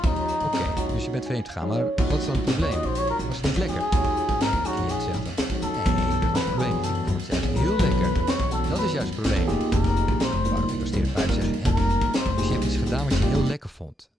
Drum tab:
CC |----------------|x---------------|----------------|----------------|
RD |xx-xxx-x--------|-x-xxx-xxx-xxx-x|xx-xxx-xxx-xxx-x|xx-xxx-xxx-xxx-x|
HH |--p---p---------|--p-p-p-p-p-p-p-|p-p-p-p-p-p-p-p-|p-p-p-p-p-p-p-p-|
SD |----o-----------|----o------oo-o-|----o------oo---|-o--o-------o---|
BD |o-----o---------|oo-o---------o--|oo-o-o-------o--|oo-o---------o--|

CC |----------------|----------------|----------------|
RD |xx-xxx-xxx-xxx-x|xx-xxx-xxx-xxx-x|xx-xxx-xxx-xxx-x|
HH |p-p-p-p-p-p-p-p-|p-p-p-p-p-p-p-p-|p-p-p-p-p-p-p-p-|
SD |----o--o----o-o-|-o--o------oo---|-o--o--o----o---|
BD |oo-o-o-------o--|oo-o---------o--|oo-o-o-------o--|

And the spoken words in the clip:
Oké, dus je bent vreemd gegaan, maar wat is dan het probleem? Was het niet lekker? Die cliënt zegt dan: Nee, dat was het probleem niet. Ik vond het juist heel lekker. Dat is juist het probleem. Waarop ik als therapeut zeg: Hè? Dus je hebt iets gedaan wat je heel lekker vond.